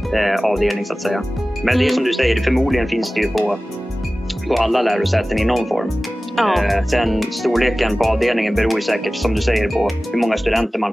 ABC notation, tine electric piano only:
X:1
M:4/4
L:1/8
Q:"Swing 16ths" 1/4=90
K:B
V:1 name="Tine electric piano"
[F,B,CEG]3 [F,B,CEF] z4 | [F,B,CEG]3 [F,B,CEF] z3 [F,B,CEB] | [F,B,CDA]3 [F,B,CDG] z4 | [F,B,CDA]3 [F,B,CDG] z4 |]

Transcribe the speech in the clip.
avdelning så att säga. Men mm. det är som du säger, förmodligen finns det ju på, på alla lärosäten i någon form. Ja. sen storleken på avdelningen beror ju säkert som du säger på hur många studenter man